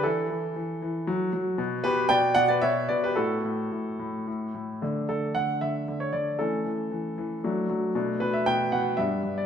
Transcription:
<<
  \new Staff \with { instrumentName = "Grand piano" } { \time 3/4 \key d \major \tempo 4 = 116 << { <e' a'>2. | r8 <g' b'>8 <d'' g''>8 <d'' fis''>16 <b' d''>16 <cis'' e''>8 <b' d''>16 <g' b'>16 | <fis' a'>2~ <fis' a'>8 r8 | r8 a'8 fis''8 e''8. cis''16 d''8 |
a'2. | r8 b'16 e''16 g''8 fis''8 e''8. d''16 | } \\ { r2. | r2. | r2. | <a d'>2. |
<a cis'>2 <a d'>4 | <a d'>2 <b d'>4 | } >> }
  \new Staff \with { instrumentName = "Grand piano" } { \clef bass \time 3/4 \key d \major e8 e8 e8 e8 fis8 fis8 | b,8 b,8 b,8 b,8 b,8 b,8 | a,8 a,8 a,8 a,8 a,8 a,8 | d8 d8 d8 d8 d8 d8 |
e8 e8 e8 e8 fis8 fis8 | b,8 b,8 b,8 b,8 g,8 g,8 | }
>>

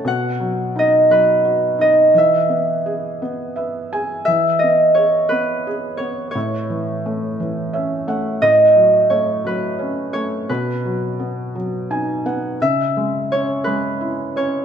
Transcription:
<<
  \new Staff \with { instrumentName = "Harp" } { \time 6/8 \key e \major \tempo 4. = 57 fis''4 dis''8 b'4 dis''8 | e''2~ e''8 r8 | e''8 dis''8 cis''8 b'4 cis''8 | cis''2 r4 |
dis''4 cis''8 b'4 cis''8 | b'2 r4 | e''4 cis''8 b'4 cis''8 | }
  \new Staff \with { instrumentName = "Felt piano" } { \time 6/8 \key e \major b,8 fis8 dis'8 fis8 fis'8 dis'8 | e8 b8 gis'8 b8 <b' e''>8 <gis' gis''>8 | e8 b8 gis'8 b8 gis'8 b8 | a,8 e8 a8 e8 <cis' e''>8 <a fis''>8 |
a,8 fis8 a8 fis8 cis'8 a8 | b,8 fis8 b8 fis8 <dis' gis''>8 <b fis''>8 | cis8 gis8 cis'8 gis8 e'8 cis'8 | }
>>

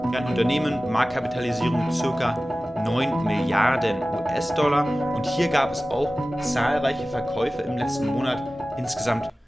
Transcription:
<<
  \new Staff \with { instrumentName = "Felt piano" } { \time 3/4 \key b \dorian \tempo 4 = 117 << { r2. | b''8 r2 r8 | r2. | b''8 r2 r8 |
r2. | gis''8 r2 r8 | } \\ { b''16 <dis'' fis''>16 b'16 <dis'' fis''>16 dis''16 <dis'' fis''>16 b'16 <dis'' fis''>16 dis''16 <dis'' fis''>16 b'16 <dis'' fis''>16 | r16 <e'' gis''>16 b'16 <e'' gis''>16 e''16 <e'' gis''>16 b'16 <e'' gis''>16 e''16 <e'' gis''>16 b'16 <e'' gis''>16 | b''16 <e'' gis''>16 b'16 <e'' gis''>16 e''16 <e'' gis''>16 b'16 <e'' gis''>16 e''16 <e'' gis''>16 b'16 <e'' gis''>16 | r16 <cis'' fis''>16 b'16 <cis'' fis''>16 cis''16 <cis'' fis''>16 b'16 <cis'' fis''>16 cis''16 <cis'' fis''>16 b'16 <cis'' fis''>16 |
b''16 <cis'' fis''>16 b'16 <cis'' fis''>16 cis''16 <cis'' fis''>16 b'16 <cis'' fis''>16 cis''16 <cis'' fis''>16 b'16 <cis'' fis''>16 | r16 cis''16 gis''16 e''16 gis''16 cis''16 gis''16 e''16 fis''16 e''16 gis''16 e''16 | } >> }
  \new Staff \with { instrumentName = "Felt piano" } { \clef bass \time 3/4 \key b \dorian b,8 fis4 r4. | e8 b4 r4. | e8 b4 r4. | d8 b4 r4. |
d8 b4 r4. | \tuplet 3/2 { cis8 cis'4 } r2 | }
>>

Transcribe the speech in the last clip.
Ja, ein Unternehmen, Marktkapitalisierung ca. 9 Milliarden US-Dollar. Und hier gab es auch zahlreiche Verkäufe im letzten Monat. Insgesamt